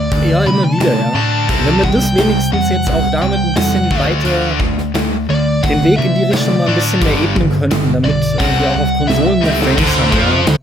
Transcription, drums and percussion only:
0.12 kick, open hi-hat
0.81 snare, open hi-hat
1.49 kick, open hi-hat
1.84 kick
2.01 snare
2.18 snare, open hi-hat
2.86 kick, open hi-hat
3.56 snare, open hi-hat
3.91 kick
4.25 open hi-hat
4.60 kick
4.78 snare
4.95 snare, open hi-hat
5.64 kick, open hi-hat
6.33 snare, open hi-hat
7.02 kick, open hi-hat
7.36 kick
7.71 snare, open hi-hat
8.40 kick, open hi-hat
9.09 snare
9.44 snare
9.62 snare
9.78 kick, crash
10.12 kick, crash
10.47 snare, crash

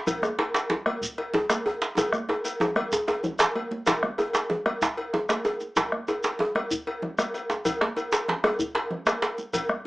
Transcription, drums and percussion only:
0.07 bombo low, cowbell, low conga, djembe bass, shekere
0.22 bombo rim, high conga, djembe tone, shekere
0.39 cowbell, djembe slap, djembe tone
0.54 bombo rim, cowbell, djembe slap, shekere
0.70 djembe slap, low conga, djembe bass
0.86 bombo rim, cowbell, high conga
1.01 bombo low, shekere
1.18 bombo rim, cowbell, djembe slap
1.34 bombo rim, djembe slap, djembe tone, low conga, djembe bass
1.50 bombo rim, cowbell, djembe slap, high conga, shekere
1.66 cowbell, djembe bass
1.82 djembe slap, shekere
1.97 bombo low, cowbell, djembe tone, low conga, djembe bass, shekere
2.13 bombo rim, high conga, shekere
2.29 bombo rim, cowbell, djembe tone, high conga
2.44 cowbell, djembe slap, high conga, shekere
2.60 djembe tone, low conga, djembe bass, shekere
2.76 bombo rim, cowbell, high conga
2.92 bombo low, djembe tone, shekere
3.08 bombo rim, cowbell, djembe slap, high conga, djembe tone, shekere
3.24 djembe tone, djembe bass, low conga, shekere
3.39 bombo rim, cowbell, djembe slap, low conga, shekere
3.55 bombo rim, cowbell, djembe slap, high conga
3.71 djembe slap, high conga
3.87 bombo rim, bombo low, cowbell, djembe slap, djembe bass, low conga, shekere
4.03 bombo rim, high conga
4.18 cowbell, djembe tone, high conga, shekere
4.33 bombo rim, cowbell, djembe slap, high conga, shekere
4.50 bombo rim, djembe tone, low conga
4.66 bombo rim, cowbell, high conga
4.82 bombo low, djembe slap, high conga, djembe bass, shekere
4.97 cowbell, djembe slap
5.13 bombo rim, djembe tone, low conga
5.29 bombo rim, cowbell, djembe slap, high conga, shekere
5.45 bombo rim, cowbell, djembe tone, high conga, shekere
5.60 djembe slap, high conga, shekere
5.76 bombo rim, bombo low, cowbell, djembe slap, djembe bass, low conga, shekere
5.92 bombo rim, high conga
6.08 cowbell, djembe tone, shekere
6.23 bombo rim, cowbell, djembe slap, high conga, shekere
6.39 bombo rim, djembe tone, low conga
6.55 bombo rim, cowbell, high conga
6.71 bombo low, high conga, djembe bass, shekere
6.87 cowbell, djembe slap
7.02 bombo rim, djembe tone, low conga
7.18 bombo rim, cowbell, high conga, shekere
7.34 bombo rim, cowbell, high conga, shekere
7.50 djembe slap, djembe tone, high conga, shekere
7.65 bombo rim, bombo low, cowbell, djembe bass, low conga, shekere
7.81 bombo rim, djembe slap, high conga
7.96 cowbell, djembe tone, shekere
8.12 bombo rim, cowbell, djembe slap, high conga, shekere
8.28 bombo rim, djembe slap, low conga
8.44 bombo rim, cowbell, high conga, djembe tone
8.59 bombo low, high conga, djembe bass, shekere
8.75 cowbell, djembe slap
8.91 bombo rim, low conga
9.06 bombo rim, cowbell, djembe slap, high conga, shekere
9.22 bombo rim, cowbell, djembe slap, high conga, shekere
9.38 djembe slap, high conga, shekere
9.53 bombo low, cowbell, djembe slap, low conga, djembe bass, shekere
9.69 bombo rim, high conga

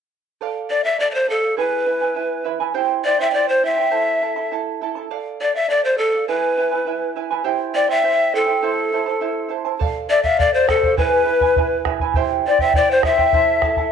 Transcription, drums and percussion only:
9.81 bombo low
10.24 bombo low
10.39 bombo low
10.69 bombo rim, bombo low
10.83 bombo low
10.98 bombo low
11.41 bombo low
11.56 bombo low
11.85 bombo rim, bombo low
12.00 bombo low
12.14 bombo low
12.59 bombo low
12.74 bombo low
13.03 bombo rim, bombo low
13.18 bombo low
13.33 bombo low
13.62 bombo rim, bombo low
13.76 bombo low

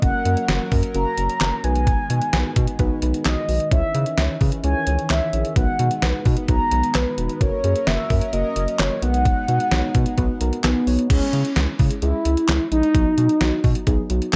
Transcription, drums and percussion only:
0.02 kick, closed hi-hat
0.25 closed hi-hat
0.37 closed hi-hat
0.48 snare, closed hi-hat
0.72 kick, open hi-hat
0.83 closed hi-hat
0.94 closed hi-hat
1.18 closed hi-hat
1.30 closed hi-hat
1.41 snare, clap, closed hi-hat
1.64 closed hi-hat
1.75 closed hi-hat
1.87 kick, closed hi-hat
2.10 closed hi-hat
2.22 closed hi-hat
2.33 snare, closed hi-hat
2.56 kick, closed hi-hat
2.67 closed hi-hat
2.79 kick, closed hi-hat
3.02 closed hi-hat
3.14 closed hi-hat
3.25 snare, clap, closed hi-hat
3.49 open hi-hat
3.60 closed hi-hat
3.71 kick, closed hi-hat
3.95 closed hi-hat
4.06 closed hi-hat
4.18 snare, closed hi-hat
4.41 kick, open hi-hat
4.52 closed hi-hat
4.64 closed hi-hat
4.87 closed hi-hat
4.99 closed hi-hat
5.10 snare, clap, closed hi-hat
5.33 closed hi-hat
5.45 closed hi-hat
5.56 kick, closed hi-hat
5.79 closed hi-hat
5.91 closed hi-hat
6.02 snare, closed hi-hat
6.25 kick, open hi-hat
6.37 closed hi-hat
6.48 kick, closed hi-hat
6.71 closed hi-hat
6.83 closed hi-hat
6.95 snare, clap, closed hi-hat
7.18 closed hi-hat
7.29 closed hi-hat
7.41 kick, closed hi-hat
7.64 closed hi-hat
7.76 closed hi-hat
7.87 snare, closed hi-hat
8.10 kick, open hi-hat
8.21 closed hi-hat
8.33 closed hi-hat
8.56 closed hi-hat
8.68 closed hi-hat
8.79 snare, clap, closed hi-hat
9.02 closed hi-hat
9.14 closed hi-hat
9.25 kick, closed hi-hat
9.48 closed hi-hat
9.60 closed hi-hat
9.72 snare, closed hi-hat
9.95 kick, closed hi-hat
10.06 closed hi-hat
10.18 kick, closed hi-hat
10.41 closed hi-hat
10.53 closed hi-hat
10.64 snare, clap, closed hi-hat
10.87 open hi-hat
10.99 closed hi-hat
11.10 kick, closed hi-hat, crash
11.33 closed hi-hat
11.45 closed hi-hat
11.56 snare, closed hi-hat
11.79 kick, open hi-hat
11.91 closed hi-hat
12.02 closed hi-hat
12.25 closed hi-hat
12.37 closed hi-hat
12.48 snare, clap, closed hi-hat
12.72 closed hi-hat
12.83 closed hi-hat
12.95 kick, closed hi-hat
13.18 closed hi-hat
13.29 closed hi-hat
13.41 snare, closed hi-hat
13.64 kick, open hi-hat
13.75 closed hi-hat
13.87 kick, closed hi-hat
14.10 closed hi-hat
14.22 closed hi-hat

